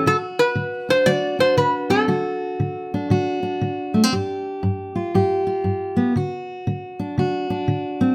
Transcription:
0, 0, Header, 1, 3, 480
1, 0, Start_track
1, 0, Tempo, 508906
1, 49, Time_signature, 4, 2, 24, 8
1, 7680, End_track
2, 0, Start_track
2, 0, Title_t, "Resonator guitar played with a steel bar"
2, 0, Program_c, 0, 25
2, 69, Note_on_c, 0, 69, 86
2, 148, Note_off_c, 0, 69, 0
2, 370, Note_on_c, 0, 71, 88
2, 848, Note_off_c, 0, 71, 0
2, 852, Note_on_c, 0, 72, 85
2, 1000, Note_on_c, 0, 74, 97
2, 1024, Note_off_c, 0, 72, 0
2, 1284, Note_off_c, 0, 74, 0
2, 1323, Note_on_c, 0, 72, 84
2, 1482, Note_off_c, 0, 72, 0
2, 1486, Note_on_c, 0, 71, 83
2, 1795, Note_on_c, 0, 69, 76
2, 1798, Note_off_c, 0, 71, 0
2, 3195, Note_off_c, 0, 69, 0
2, 7680, End_track
3, 0, Start_track
3, 0, Title_t, "Steel-string acoustic guitar"
3, 0, Program_c, 1, 25
3, 59, Note_on_c, 1, 50, 72
3, 65, Note_on_c, 1, 66, 64
3, 498, Note_off_c, 1, 50, 0
3, 522, Note_on_c, 1, 50, 66
3, 837, Note_on_c, 1, 62, 48
3, 969, Note_off_c, 1, 50, 0
3, 1001, Note_on_c, 1, 50, 72
3, 1002, Note_off_c, 1, 66, 0
3, 1006, Note_on_c, 1, 66, 69
3, 1305, Note_off_c, 1, 62, 0
3, 1309, Note_on_c, 1, 62, 51
3, 1449, Note_off_c, 1, 50, 0
3, 1481, Note_on_c, 1, 50, 68
3, 1790, Note_on_c, 1, 60, 60
3, 1929, Note_off_c, 1, 50, 0
3, 1947, Note_off_c, 1, 60, 0
3, 1955, Note_off_c, 1, 66, 0
3, 1961, Note_on_c, 1, 50, 81
3, 1966, Note_on_c, 1, 66, 72
3, 2409, Note_off_c, 1, 50, 0
3, 2449, Note_on_c, 1, 50, 65
3, 2769, Note_off_c, 1, 62, 0
3, 2772, Note_on_c, 1, 62, 58
3, 2893, Note_off_c, 1, 50, 0
3, 2924, Note_off_c, 1, 66, 0
3, 2925, Note_on_c, 1, 50, 79
3, 2935, Note_on_c, 1, 66, 72
3, 3228, Note_off_c, 1, 62, 0
3, 3232, Note_on_c, 1, 62, 52
3, 3371, Note_off_c, 1, 50, 0
3, 3409, Note_on_c, 1, 50, 74
3, 3716, Note_on_c, 1, 57, 58
3, 3806, Note_off_c, 1, 57, 0
3, 3806, Note_on_c, 1, 60, 52
3, 3853, Note_off_c, 1, 50, 0
3, 3889, Note_on_c, 1, 43, 76
3, 3892, Note_off_c, 1, 60, 0
3, 3892, Note_off_c, 1, 66, 0
3, 3897, Note_on_c, 1, 67, 71
3, 4334, Note_off_c, 1, 43, 0
3, 4365, Note_on_c, 1, 43, 76
3, 4670, Note_off_c, 1, 62, 0
3, 4673, Note_on_c, 1, 65, 51
3, 4811, Note_off_c, 1, 43, 0
3, 4846, Note_off_c, 1, 67, 0
3, 4852, Note_on_c, 1, 43, 73
3, 4857, Note_on_c, 1, 67, 75
3, 5145, Note_off_c, 1, 65, 0
3, 5156, Note_on_c, 1, 65, 56
3, 5295, Note_off_c, 1, 43, 0
3, 5322, Note_on_c, 1, 43, 65
3, 5626, Note_on_c, 1, 59, 61
3, 5770, Note_off_c, 1, 43, 0
3, 5786, Note_off_c, 1, 59, 0
3, 5791, Note_off_c, 1, 65, 0
3, 5792, Note_off_c, 1, 67, 0
3, 5806, Note_on_c, 1, 50, 76
3, 5818, Note_on_c, 1, 66, 64
3, 6252, Note_off_c, 1, 50, 0
3, 6291, Note_on_c, 1, 50, 66
3, 6597, Note_on_c, 1, 62, 54
3, 6735, Note_off_c, 1, 50, 0
3, 6768, Note_on_c, 1, 50, 71
3, 6770, Note_off_c, 1, 66, 0
3, 6781, Note_on_c, 1, 66, 67
3, 7072, Note_off_c, 1, 62, 0
3, 7076, Note_on_c, 1, 62, 58
3, 7214, Note_off_c, 1, 50, 0
3, 7241, Note_on_c, 1, 50, 70
3, 7553, Note_on_c, 1, 60, 62
3, 7680, Note_off_c, 1, 50, 0
3, 7680, Note_off_c, 1, 60, 0
3, 7680, Note_off_c, 1, 62, 0
3, 7680, Note_off_c, 1, 66, 0
3, 7680, End_track
0, 0, End_of_file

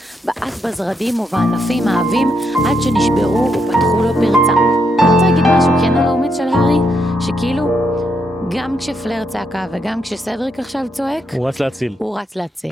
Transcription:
0, 0, Header, 1, 2, 480
1, 0, Start_track
1, 0, Key_signature, -2, "major"
1, 0, Tempo, 408998
1, 1595, Time_signature, 3, 2, 24, 8
1, 2567, Tempo, 396825
1, 4967, Tempo, 433213
1, 6407, Tempo, 542005
1, 8807, Tempo, 528169
1, 10247, Tempo, 508475
1, 12561, End_track
2, 0, Start_track
2, 0, Title_t, "Upright piano"
2, 0, Program_c, 0, 0
2, 1569, Note_on_c, 0, 86, 61
2, 1594, Note_on_c, 0, 34, 39
2, 1599, Note_on_c, 0, 46, 38
2, 1783, Control_c, 0, 64, 127
2, 2071, Note_off_c, 0, 34, 0
2, 2074, Note_off_c, 0, 46, 0
2, 2079, Note_on_c, 0, 58, 30
2, 2088, Note_on_c, 0, 62, 29
2, 2093, Note_on_c, 0, 65, 36
2, 2294, Note_on_c, 0, 84, 59
2, 2316, Note_off_c, 0, 86, 0
2, 2517, Note_off_c, 0, 58, 0
2, 2521, Note_off_c, 0, 62, 0
2, 2524, Note_off_c, 0, 65, 0
2, 2532, Note_on_c, 0, 82, 57
2, 2550, Note_off_c, 0, 84, 0
2, 2564, Note_on_c, 0, 58, 25
2, 2566, Note_on_c, 0, 62, 27
2, 2567, Note_on_c, 0, 65, 34
2, 2585, Control_c, 0, 64, 0
2, 2997, Note_off_c, 0, 58, 0
2, 2998, Note_off_c, 0, 62, 0
2, 2999, Note_off_c, 0, 65, 0
2, 3004, Note_on_c, 0, 84, 64
2, 3028, Note_on_c, 0, 38, 44
2, 3029, Note_off_c, 0, 82, 0
2, 3033, Note_on_c, 0, 26, 44
2, 3267, Control_c, 0, 64, 127
2, 3495, Note_on_c, 0, 82, 66
2, 3505, Note_off_c, 0, 38, 0
2, 3507, Note_off_c, 0, 26, 0
2, 3507, Note_off_c, 0, 84, 0
2, 3523, Note_on_c, 0, 58, 39
2, 3532, Note_on_c, 0, 62, 37
2, 3539, Note_on_c, 0, 65, 41
2, 3966, Note_off_c, 0, 58, 0
2, 3971, Note_off_c, 0, 62, 0
2, 3974, Note_off_c, 0, 65, 0
2, 3974, Note_on_c, 0, 81, 55
2, 4000, Note_off_c, 0, 82, 0
2, 4003, Note_on_c, 0, 58, 32
2, 4005, Note_on_c, 0, 65, 37
2, 4008, Note_on_c, 0, 62, 29
2, 4030, Control_c, 0, 64, 0
2, 4435, Note_off_c, 0, 58, 0
2, 4436, Note_off_c, 0, 65, 0
2, 4438, Note_off_c, 0, 62, 0
2, 4444, Note_on_c, 0, 82, 80
2, 4466, Note_on_c, 0, 29, 53
2, 4468, Note_off_c, 0, 81, 0
2, 4471, Note_on_c, 0, 41, 56
2, 4713, Control_c, 0, 64, 127
2, 4940, Note_off_c, 0, 29, 0
2, 4942, Note_off_c, 0, 41, 0
2, 4942, Note_on_c, 0, 58, 45
2, 4947, Note_on_c, 0, 62, 47
2, 4954, Note_on_c, 0, 65, 50
2, 5155, Note_on_c, 0, 84, 92
2, 5176, Note_off_c, 0, 82, 0
2, 5379, Note_off_c, 0, 58, 0
2, 5382, Note_off_c, 0, 62, 0
2, 5385, Note_off_c, 0, 65, 0
2, 5400, Note_on_c, 0, 82, 85
2, 5414, Note_off_c, 0, 84, 0
2, 5423, Note_on_c, 0, 58, 44
2, 5429, Note_on_c, 0, 62, 46
2, 5433, Note_on_c, 0, 65, 44
2, 5451, Control_c, 0, 64, 0
2, 5855, Note_off_c, 0, 58, 0
2, 5858, Note_off_c, 0, 62, 0
2, 5861, Note_off_c, 0, 65, 0
2, 5868, Note_on_c, 0, 81, 106
2, 5888, Note_off_c, 0, 82, 0
2, 5896, Note_on_c, 0, 41, 74
2, 5897, Note_on_c, 0, 29, 70
2, 6144, Control_c, 0, 64, 127
2, 6382, Note_on_c, 0, 79, 101
2, 6388, Note_off_c, 0, 29, 0
2, 6388, Note_off_c, 0, 41, 0
2, 6389, Note_off_c, 0, 81, 0
2, 6402, Note_on_c, 0, 60, 60
2, 6409, Note_on_c, 0, 63, 60
2, 6410, Note_on_c, 0, 65, 65
2, 6834, Note_off_c, 0, 60, 0
2, 6837, Note_off_c, 0, 63, 0
2, 6838, Note_off_c, 0, 65, 0
2, 6839, Note_on_c, 0, 77, 64
2, 6861, Note_on_c, 0, 60, 42
2, 6862, Note_off_c, 0, 79, 0
2, 6864, Note_on_c, 0, 63, 44
2, 6872, Note_on_c, 0, 65, 48
2, 6883, Control_c, 0, 64, 0
2, 7326, Note_off_c, 0, 60, 0
2, 7328, Note_off_c, 0, 63, 0
2, 7332, Note_off_c, 0, 65, 0
2, 7340, Note_on_c, 0, 82, 58
2, 7351, Note_off_c, 0, 77, 0
2, 7353, Note_on_c, 0, 34, 63
2, 7360, Note_on_c, 0, 41, 58
2, 7574, Control_c, 0, 64, 127
2, 8320, Note_on_c, 0, 65, 39
2, 8340, Note_on_c, 0, 70, 46
2, 8360, Note_on_c, 0, 74, 46
2, 11187, Note_off_c, 0, 82, 0
2, 11201, Note_off_c, 0, 34, 0
2, 11208, Note_off_c, 0, 41, 0
2, 11621, Note_off_c, 0, 65, 0
2, 11631, Note_off_c, 0, 70, 0
2, 11641, Note_off_c, 0, 74, 0
2, 12245, Control_c, 0, 64, 0
2, 12561, End_track
0, 0, End_of_file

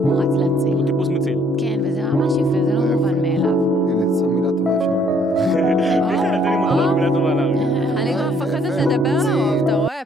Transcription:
0, 0, Header, 1, 2, 480
1, 0, Start_track
1, 0, Key_signature, 4, "minor"
1, 0, Tempo, 833333
1, 38, Time_signature, 4, 2, 24, 8
1, 5691, End_track
2, 0, Start_track
2, 0, Title_t, "Tine electric piano"
2, 0, Program_c, 0, 4
2, 0, Control_c, 0, 64, 127
2, 22, Note_on_c, 0, 49, 86
2, 29, Note_on_c, 0, 61, 75
2, 38, Note_on_c, 0, 63, 75
2, 46, Control_c, 0, 64, 0
2, 48, Note_on_c, 0, 64, 76
2, 56, Note_on_c, 0, 66, 76
2, 65, Note_on_c, 0, 71, 84
2, 156, Control_c, 0, 64, 127
2, 907, Note_off_c, 0, 49, 0
2, 911, Note_off_c, 0, 61, 0
2, 915, Note_off_c, 0, 63, 0
2, 920, Note_off_c, 0, 64, 0
2, 924, Note_off_c, 0, 66, 0
2, 929, Note_off_c, 0, 71, 0
2, 1221, Note_on_c, 0, 49, 77
2, 1230, Note_on_c, 0, 61, 75
2, 1238, Note_on_c, 0, 63, 73
2, 1248, Note_on_c, 0, 64, 75
2, 1257, Note_on_c, 0, 66, 70
2, 1266, Note_on_c, 0, 71, 83
2, 1888, Note_off_c, 0, 49, 0
2, 1892, Note_off_c, 0, 61, 0
2, 1896, Note_off_c, 0, 63, 0
2, 1901, Note_off_c, 0, 64, 0
2, 1906, Note_off_c, 0, 66, 0
2, 1910, Note_off_c, 0, 71, 0
2, 1940, Note_on_c, 0, 54, 79
2, 1956, Note_on_c, 0, 61, 76
2, 1964, Control_c, 0, 64, 0
2, 1972, Note_on_c, 0, 64, 75
2, 1985, Note_on_c, 0, 69, 88
2, 2059, Control_c, 0, 64, 127
2, 2684, Note_on_c, 0, 76, 70
2, 2756, Note_off_c, 0, 76, 0
2, 2768, Note_on_c, 0, 73, 69
2, 2827, Note_off_c, 0, 54, 0
2, 2835, Note_off_c, 0, 61, 0
2, 2843, Note_off_c, 0, 64, 0
2, 2849, Note_off_c, 0, 69, 0
2, 2912, Note_off_c, 0, 73, 0
2, 2926, Note_on_c, 0, 75, 68
2, 3071, Note_off_c, 0, 75, 0
2, 3088, Note_on_c, 0, 76, 67
2, 3144, Note_on_c, 0, 54, 78
2, 3158, Note_on_c, 0, 61, 72
2, 3174, Note_on_c, 0, 64, 69
2, 3188, Note_on_c, 0, 71, 87
2, 3232, Note_off_c, 0, 76, 0
2, 3246, Note_on_c, 0, 78, 64
2, 3391, Note_off_c, 0, 78, 0
2, 3404, Note_on_c, 0, 78, 63
2, 3550, Note_off_c, 0, 78, 0
2, 3565, Note_on_c, 0, 80, 64
2, 3711, Note_off_c, 0, 80, 0
2, 3726, Note_on_c, 0, 83, 62
2, 3809, Note_off_c, 0, 54, 0
2, 3816, Note_off_c, 0, 61, 0
2, 3824, Note_off_c, 0, 64, 0
2, 3831, Note_off_c, 0, 71, 0
2, 3860, Note_on_c, 0, 49, 78
2, 3868, Note_on_c, 0, 61, 71
2, 3871, Note_off_c, 0, 83, 0
2, 3877, Note_on_c, 0, 63, 72
2, 3885, Note_on_c, 0, 64, 69
2, 3886, Control_c, 0, 64, 0
2, 3894, Note_on_c, 0, 66, 69
2, 3904, Note_on_c, 0, 71, 90
2, 4002, Control_c, 0, 64, 127
2, 4746, Note_off_c, 0, 49, 0
2, 4750, Note_off_c, 0, 61, 0
2, 4755, Note_off_c, 0, 63, 0
2, 4759, Note_off_c, 0, 64, 0
2, 4764, Note_off_c, 0, 66, 0
2, 4768, Note_off_c, 0, 71, 0
2, 5063, Note_on_c, 0, 49, 77
2, 5071, Note_on_c, 0, 61, 73
2, 5080, Note_on_c, 0, 63, 71
2, 5088, Note_on_c, 0, 64, 69
2, 5097, Note_on_c, 0, 66, 67
2, 5106, Note_on_c, 0, 71, 90
2, 5323, Note_on_c, 0, 73, 60
2, 5451, Note_off_c, 0, 73, 0
2, 5462, Note_on_c, 0, 75, 66
2, 5557, Note_off_c, 0, 75, 0
2, 5565, Note_on_c, 0, 76, 64
2, 5691, Note_off_c, 0, 49, 0
2, 5691, Note_off_c, 0, 61, 0
2, 5691, Note_off_c, 0, 63, 0
2, 5691, Note_off_c, 0, 64, 0
2, 5691, Note_off_c, 0, 66, 0
2, 5691, Note_off_c, 0, 71, 0
2, 5691, Note_off_c, 0, 76, 0
2, 5691, End_track
0, 0, End_of_file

